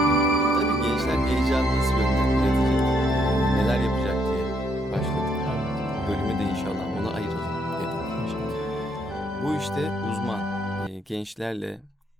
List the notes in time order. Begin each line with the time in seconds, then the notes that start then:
Already playing: G3 D4 B4 D6 D7
0.02 D2 B3 F#4 B4 D5
0.52 B3
0.99 C2 G3 C4 E4 A4 C5 E5 C6 C7
1.49 E4
1.96 G4 E5
2.46 A3 F#5 A5 A6
2.95 A4 C5 E5
3.46 E5
3.95 A4 E5
4.45 G4
4.94 D2 D3 F#3 A3 C4 F#4 A4 C5 D5 A5 A6
5.45 E3 E5 E6
5.95 F#1 F#2 G3 E4 A4 E5 G5 G6
6.46 F#3 F#5 F#6
6.95 E1 E2 E3 G3 B3 G4 B4 E5 E6
7.48 B4
8.00 D2 F#3 C4 F#4 A4 C5 D5
8.53 A3 D4 A5 A6
9.10 G1 G2 G3 B3 G4 B4 D5 G5 G6
10.25 B3